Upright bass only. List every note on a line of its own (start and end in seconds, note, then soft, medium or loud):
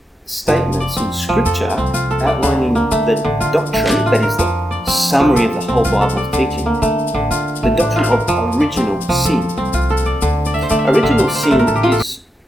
0.48 0.86 F1 medium
0.97 1.22 F2 medium
1.29 1.42 C2 medium
1.46 1.71 F2 medium
1.78 1.91 C2 medium
1.94 2.33 C2 medium
2.43 2.82 D2 medium
2.92 3.17 D3 medium
3.25 3.37 A1 medium
3.41 3.67 D3 medium
3.74 3.86 A1 medium
3.90 4.28 A1 medium
4.39 4.77 F2 medium
4.87 5.13 F3 medium
5.20 5.33 C2 medium
5.36 5.62 F3 medium
5.69 5.82 C2 medium
5.85 6.23 C2 medium
6.33 6.72 D2 medium
6.82 7.08 D3 medium
7.14 7.27 A1 medium
7.31 7.56 D3 medium
7.63 7.76 A1 medium
7.79 8.18 A1 medium
8.28 8.66 F2 medium
8.77 9.02 F3 medium
9.09 9.22 C2 medium
9.25 9.51 F3 medium
9.58 9.70 C2 medium
9.74 10.12 C2 medium
10.22 10.61 D2 medium
10.71 10.97 D3 medium
11.03 11.16 A1 medium
11.19 11.45 D3 medium
11.52 11.65 A1 medium
11.68 12.02 A1 medium